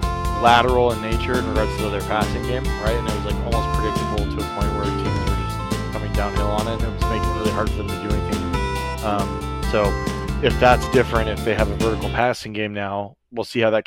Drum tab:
HH |x-x-x-x-x-x-x-x-|x-x-x-x-x-x-x-x-|x-x-x-x-x-x-----|x-x-x-x-x-x-x-x-|
SD |----o-------o---|----o-------o---|----o-------o---|----o-------o---|
T2 |----------------|----------------|--------------o-|----------------|
FT |----------------|----------------|---------------o|----------------|
BD |o-o---o---o---o-|--------o-o---o-|o-o---o---o-----|o-------o-o---o-|

HH |x-x-x-x-x-x-x-x-|x-x-x-x-x-x-x-x-|x-x-x-x-x-x-x-x-|
SD |----o-------o---|----o-------o---|----o-------o---|
T2 |----------------|----------------|----------------|
FT |----------------|----------------|----------------|
BD |o-o---o---o---o-|--------o-o---o-|o-o---o---o-----|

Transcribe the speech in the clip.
lateral in nature in regards to their passing game, right? And it was like almost predictable to a point where teams were just coming downhill on it, and it was making it really hard for them to do anything. Um, so if that's different, if they have a vertical passing game now, we'll see how that